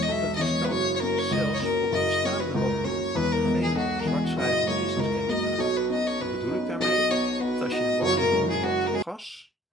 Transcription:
0.00 0.66 E1 medium
0.00 0.13 D#5 medium
0.09 0.39 B1 medium
0.09 0.34 E5 loud
0.35 0.64 E3 soft
0.35 0.43 D#5 loud
0.40 0.64 G#3 soft
0.40 0.65 B3 medium
0.40 0.66 C#5 loud
0.65 0.73 B4 medium
0.70 1.88 F#1 medium
0.70 1.00 F#2 medium
0.70 0.95 C#5 loud
0.96 1.01 C#5 medium
1.00 1.25 F#3 soft
1.00 1.26 A#3 soft
1.00 1.26 C#4 medium
1.00 1.20 A#4 medium
1.18 1.34 C#5 medium
1.31 1.61 C#2 medium
1.31 1.52 D#5 medium
1.52 1.61 C#5 medium
1.52 1.56 D#5 medium
1.61 1.86 F#3 soft
1.61 1.86 A#3 soft
1.61 1.87 C#4 medium
1.61 1.95 A#4 medium
1.92 3.10 F#1 medium
1.92 2.22 F#2 medium
1.92 2.27 D#5 loud
2.23 2.48 F#3 soft
2.23 2.48 A#3 soft
2.23 2.48 C#4 medium
2.23 2.41 C#5 medium
2.40 2.54 B4 medium
2.55 2.84 C#2 medium
2.55 2.86 A#4 medium
2.84 3.08 F#3 soft
2.84 3.09 A#3 soft
2.84 3.09 C#4 medium
2.84 3.18 C#5 medium
3.15 4.33 E1 medium
3.15 3.45 E2 medium
3.15 3.34 B4 loud
3.32 3.62 A#4 loud
3.45 3.69 E3 soft
3.45 3.70 G#3 soft
3.45 3.70 B3 medium
3.63 3.76 G#4 medium
3.76 4.05 B1 medium
3.76 4.01 F#4 medium
4.00 4.09 A#4 medium
4.05 4.30 E3 medium
4.05 4.30 G#3 soft
4.05 4.31 B3 medium
4.05 4.26 G#4 medium
4.24 4.38 F#4 medium
4.37 5.55 F#1 medium
4.37 4.66 F#2 medium
4.37 4.66 D#5 loud
4.66 4.91 F#3 medium
4.66 4.91 G#3 soft
4.66 4.91 A#3 medium
4.66 5.01 C#5 medium
4.97 5.27 C#2 medium
4.97 5.31 A#4 medium
5.27 5.52 F#3 medium
5.27 5.52 G#3 soft
5.27 5.53 A#3 medium
5.27 5.62 D#5 medium
5.58 6.76 B1 medium
5.58 5.88 B2 medium
5.58 5.79 C#5 loud
5.77 5.90 B4 medium
5.88 6.13 B3 soft
5.88 6.13 C#4 soft
5.88 6.14 D#4 soft
5.88 6.08 D#5 medium
6.07 6.23 C#5 medium
6.20 6.49 F#2 medium
6.20 6.67 B4 medium
6.49 6.74 B3 soft
6.49 6.74 C#4 soft
6.49 6.74 D#4 medium
6.80 7.98 B1 medium
6.80 7.98 B2 medium
6.80 7.12 D#5 loud
7.09 7.38 B3 medium
7.09 7.38 D#4 medium
7.09 7.39 F#4 medium
7.09 7.35 C#5 medium
7.35 7.43 C#5 medium
7.40 7.70 B3 soft
7.40 7.70 D#4 soft
7.40 7.70 F#4 medium
7.40 7.73 B4 medium
7.71 8.01 B3 soft
7.71 8.01 D#4 soft
7.71 8.01 F#4 medium
7.71 8.02 D#5 medium
8.01 9.03 F#1 medium
8.01 9.03 F#2 medium
8.01 8.18 C#5 loud
8.19 8.47 A#4 loud
8.31 8.60 F#3 medium
8.31 8.61 G#3 soft
8.31 8.61 C#4 medium
8.50 8.65 G#4 medium
8.62 8.90 F#3 medium
8.62 8.91 G#3 soft
8.62 8.91 C#4 medium
8.62 8.89 F#4 medium
8.87 8.97 A#4 medium
8.92 9.03 F#3 medium
8.92 9.03 G#3 soft
8.92 9.03 C#4 medium
8.92 9.03 G#4 loud

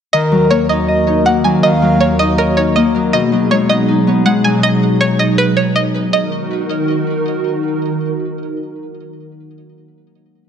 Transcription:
0.13 3.10 D#2 medium
0.13 3.10 D#3 medium
0.13 1.62 D#3 medium
0.13 3.10 F#4 medium
0.13 0.66 A#4 loud
0.13 3.10 A#4 medium
0.13 0.48 D#5 loud
0.32 1.43 F#3 medium
0.50 1.25 A#3 medium
0.50 0.67 C#5 medium
0.69 1.07 D#4 medium
0.69 0.87 C#5 medium
0.69 1.22 D#5 medium
0.88 1.23 D#5 medium
0.88 2.38 D#5 medium
1.07 2.19 D#4 medium
1.25 2.00 A#3 medium
1.25 1.42 F#5 medium
1.44 1.68 F#3 medium
1.44 1.61 G#5 medium
1.63 3.18 D#3 medium
1.63 1.99 D#5 loud
1.63 2.16 F5 loud
1.82 2.93 F#3 medium
2.00 2.76 A#3 medium
2.00 2.17 C#5 medium
2.19 2.57 D#4 medium
2.19 2.36 D#5 medium
2.19 2.37 D#5 medium
2.38 2.55 A#4 medium
2.38 2.73 C#5 medium
2.38 4.17 D#5 medium
2.57 3.88 D#4 medium
2.57 2.73 C#5 medium
2.76 3.19 A#3 loud
2.76 3.11 D#5 medium
2.95 3.18 F#3 medium
3.13 6.18 B2 medium
3.13 6.10 B2 medium
3.13 6.10 F#3 medium
3.13 6.10 D#4 medium
3.13 6.10 G#4 medium
3.13 3.49 D#5 loud
3.32 4.43 F#3 medium
3.51 4.24 G#3 medium
3.51 3.67 C#5 medium
3.69 4.07 B3 medium
3.69 4.22 D#5 medium
3.88 6.59 D#4 medium
4.07 7.18 B3 medium
4.25 6.18 G#3 loud
4.25 4.42 F#5 medium
4.44 6.18 F#3 medium
4.44 4.61 G#5 medium
4.63 4.99 D#5 loud
5.01 5.17 C#5 medium
5.19 5.36 D#5 medium
5.38 5.55 B4 medium
5.57 5.73 C#5 medium
5.76 6.11 D#5 medium
6.13 9.89 D#3 medium
6.13 9.89 D#4 medium
6.13 9.89 F#4 medium
6.13 9.89 A#4 loud
6.13 7.22 D#5 medium

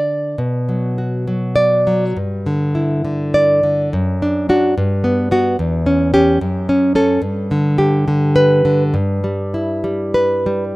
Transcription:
0.00 0.35 D3 soft
0.00 0.39 D5 soft
0.38 2.13 B2 soft
0.69 1.26 F#3 soft
0.98 2.17 F#4 soft
1.28 1.86 F#3 soft
1.56 2.04 D5 medium
1.87 2.17 F#3 soft
2.17 3.88 G2 soft
2.46 3.03 D3 soft
2.75 3.92 E4 soft
3.05 3.62 D3 soft
3.34 3.81 D5 medium
3.63 3.92 D3 soft
3.93 4.74 F#2 medium
4.22 4.48 D4 soft
4.49 4.74 D4 soft
4.49 4.74 F#4 medium
4.78 5.56 G2 medium
5.04 5.30 B3 medium
5.31 5.56 B3 soft
5.31 5.56 F#4 medium
5.59 6.39 E2 medium
5.86 6.13 C#4 medium
6.14 6.38 C#4 soft
6.14 6.38 G4 medium
6.41 7.21 F#2 medium
6.69 6.94 C#4 medium
6.95 7.20 C#4 medium
6.95 7.20 A4 medium
7.22 8.90 G2 medium
7.51 8.06 D3 soft
7.78 8.95 G4 medium
8.08 8.64 D3 medium
8.36 8.83 B4 medium
8.65 8.95 D3 soft
8.94 10.72 G2 medium
9.24 9.83 G3 soft
9.54 10.76 E4 soft
9.84 10.45 G3 soft
10.14 10.64 B4 medium
10.46 10.76 G3 soft

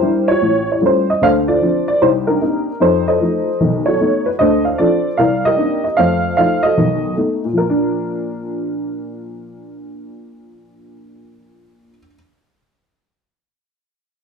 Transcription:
0.00 0.29 G3 medium
0.00 0.29 D4 soft
0.00 0.29 E4 medium
0.00 0.29 G4 medium
0.00 0.39 A#4 medium
0.00 0.29 C5 medium
0.28 0.81 F4 medium
0.28 1.05 G4 medium
0.28 0.70 C#5 medium
0.42 0.76 A1 medium
0.72 0.77 C#5 medium
0.81 1.09 G3 medium
0.81 1.09 A3 soft
0.81 1.09 C#4 soft
0.81 1.10 F4 medium
0.86 1.08 C5 medium
1.10 1.23 D#5 medium
1.21 1.56 D2 medium
1.21 1.56 D3 medium
1.21 1.46 A4 medium
1.21 1.97 C5 medium
1.21 1.29 F5 loud
1.48 1.97 F4 medium
1.48 1.97 A4 medium
1.48 1.87 D5 medium
1.62 1.89 F3 medium
1.62 1.89 C4 soft
1.62 1.89 D4 medium
1.88 2.02 D5 medium
2.02 2.36 C2 medium
2.02 2.26 D#4 medium
2.02 2.77 G4 medium
2.02 2.08 C5 medium
2.27 2.41 D4 medium
2.27 2.41 D#4 soft
2.27 2.82 A#4 medium
2.41 2.68 A#3 medium
2.41 2.69 C4 soft
2.41 2.69 D4 soft
2.41 2.69 D#4 medium
2.80 3.15 F2 medium
2.80 3.20 D#4 medium
2.80 3.06 A4 medium
2.80 3.05 C5 medium
3.08 3.83 A4 medium
3.08 3.57 C5 medium
3.08 3.89 D#5 medium
3.20 3.48 F3 soft
3.20 3.48 A3 soft
3.20 3.48 D#4 medium
3.60 3.95 B1 medium
3.60 3.95 D#3 medium
3.86 4.36 F#4 soft
3.86 4.36 A4 medium
3.86 4.27 C#5 medium
4.00 4.28 A3 medium
4.00 4.28 B3 soft
4.00 4.28 D#4 medium
4.26 4.31 B4 medium
4.39 4.75 D2 medium
4.39 4.74 D3 medium
4.39 4.78 A4 medium
4.39 5.15 C5 medium
4.39 4.64 D#5 medium
4.65 4.78 F5 medium
4.78 5.06 F3 soft
4.78 5.06 C4 soft
4.78 5.07 D4 medium
4.78 5.16 F4 medium
4.78 5.16 A4 medium
4.78 5.18 D5 medium
5.17 5.53 C2 medium
5.17 5.45 A#4 medium
5.17 5.95 D5 medium
5.17 5.45 F5 medium
5.45 5.95 G4 medium
5.45 5.95 A#4 medium
5.45 5.82 D#5 medium
5.57 5.85 A#3 medium
5.57 5.86 C4 soft
5.57 5.86 D4 soft
5.57 5.86 D#4 medium
5.84 5.98 D#5 medium
5.97 6.33 F2 medium
5.97 6.33 A3 medium
5.97 6.64 A4 medium
5.97 6.74 C5 medium
5.97 6.35 F5 medium
6.37 6.65 F3 soft
6.37 6.66 A3 soft
6.37 6.66 D#4 medium
6.37 6.65 F5 medium
6.63 7.40 F#4 medium
6.63 7.40 A4 medium
6.63 7.13 D#5 medium
6.77 7.12 B1 medium
6.77 7.12 D#3 medium
7.17 7.45 A3 medium
7.17 7.45 B3 soft
7.17 7.45 D#4 medium
7.45 11.90 A#2 medium
7.53 11.98 F3 medium
7.58 12.06 A#3 medium
7.58 11.99 A#4 medium
7.70 12.15 D4 medium

